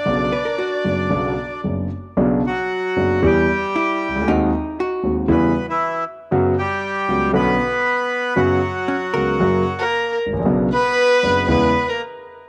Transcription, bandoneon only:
X:1
M:4/4
L:1/16
Q:1/4=116
K:Bm
V:1 name="Bandoneon"
[Dd]12 z4 | z2 [F,F]6 [G,G]8 | z8 [B,B]3 [E,E]3 z2 | z2 [G,G]6 [B,B]8 |
[F,F]8- [F,F]3 [^A,^A]3 z2 | z2 [B,B]6 [B,B]3 [^A,^A]2 z3 |]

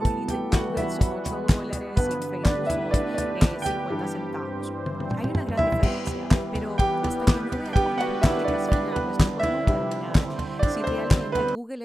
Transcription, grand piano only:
X:1
M:4/4
L:1/8
Q:"Swing 16ths" 1/4=125
K:Em
V:1 name="Grand piano"
[Aa] [Gg] [Ff] [Ee]3 z2 | B2 [Dd] [Ee] [Dd] [Dd]2 [Gg]- | [Gg]6 z [Ee]- | [Ee]3 z [Gg]4 |
[Gg] [Ff] [Ee] [Dd] [Dd] [B,B]2 [Ee]- | [Ee]4 [Dd] [Cc]2 [B,B] |]
V:2 name="Grand piano" clef=bass
[E,G,B,] z6 z | [G,,D,B,]3 z4 z | [G,,E,G,]3 z4 z | [E,G,B,]4- [E,G,B,] [E,G,B,] z2 |
z2 [D,B,D] z4 z | [C,G,E]3 z4 z |]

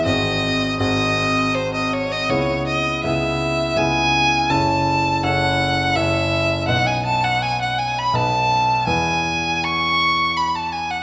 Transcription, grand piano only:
X:1
M:3/4
L:1/8
Q:1/4=82
K:E
V:1 name="Grand piano"
[G,,,^B,FG]2 [G,,,B,FG]4 | [C,,B,EG]2 [C,,B,EG]2 [C,,B,EG]2 | [F,,,CEA]2 [F,,,CEA]2 [F,,,CEA]2 | [B,,,B,DB]4 [B,,,B,DB]2 |
[E,,B,EB]6 |]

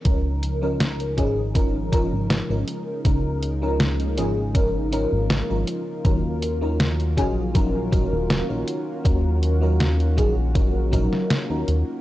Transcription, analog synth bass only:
X:1
M:4/4
L:1/16
Q:1/4=80
K:Db
V:1 name="Analog synth bass" clef=bass
D,,6 A,,,4- A,,, A,,,2 A,,, z2 | D,,6 A,,,4- A,,, A,,,2 A,,, z2 | E,,6 B,,,4- B,,, E,,,2 B,,, z2 | E,,6 B,,,4 B,,, z2 E,, E,, z |]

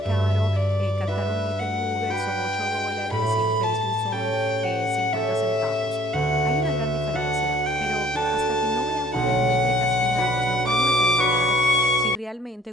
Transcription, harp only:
X:1
M:3/4
L:1/8
Q:1/4=59
K:D
V:1 name="Harp"
[G,,DF]2 [DFB]2 [DFB]2 | A,,2 [CGA]2 [CGA]2 | D,,2 [DFA]2 [DFA]2 | B,,,2 [DFB]2 [DFB]2 |]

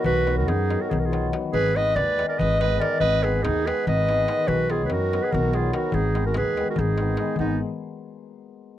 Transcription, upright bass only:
X:1
M:7/8
L:1/8
Q:1/4=144
K:Abm
V:1 name="Upright bass" clef=bass
=B,,,2 ^F,,2 B,,,3 | A,,,2 E,,2 A,,,3 | A,,,2 E,,2 A,,,3 | =B,,,2 ^F,,2 B,,,3 |
A,,,2 E,,2 A,,,3 | A,,, z6 |]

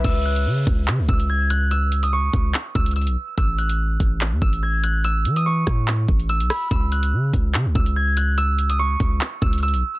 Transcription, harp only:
X:1
M:4/4
L:1/16
Q:1/4=144
K:Bmix
V:1 name="Harp"
e'2 f'8 e'2 g'2 f'2 | e'3 d' c'6 e'2 e'2 z2 | e'2 f'8 e'2 g'2 f'2 | e'3 d' c'8 e'2 b2 |
e'2 f'8 e'2 g'2 f'2 | e'3 d' c'6 e'2 e'2 z2 |]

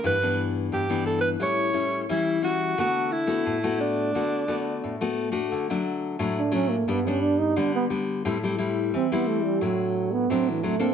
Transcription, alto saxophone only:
X:1
M:4/4
L:1/16
Q:1/4=88
K:D
V:1 name="Alto saxophone"
B2 z2 G2 A B c4 E2 F2 | F2 E4 D8 z2 | z16 | z16 |]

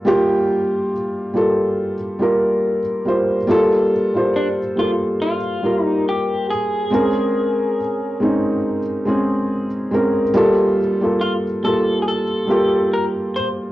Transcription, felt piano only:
X:1
M:4/4
L:1/16
Q:"Swing 16ths" 1/4=70
K:Bb
V:1 name="Felt piano"
[G,B,FG]4 z2 [G,B,FA]3 z [G,B,FB]3 z [G,B,Fc] z | [G,B,FA]2 z [G,B,Fc]2 z [G,B,FA]3 z [G,B,FB]4 z2 | [_A,C_DB]4 z2 [A,CDE]3 z [A,CD_A]3 z [A,CDB] z | [G,B,FA]2 z [G,B,FA]2 z [G,B,FA]3 z [G,B,FG]4 z2 |]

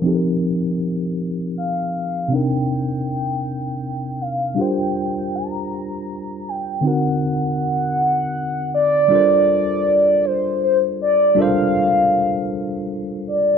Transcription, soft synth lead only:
X:1
M:6/8
L:1/8
Q:3/8=53
K:Gm
V:1 name="Soft synth lead"
z4 f2 | g4- g f | g2 b3 g | ^f4- f d- |
d3 c c d | f4 z d |]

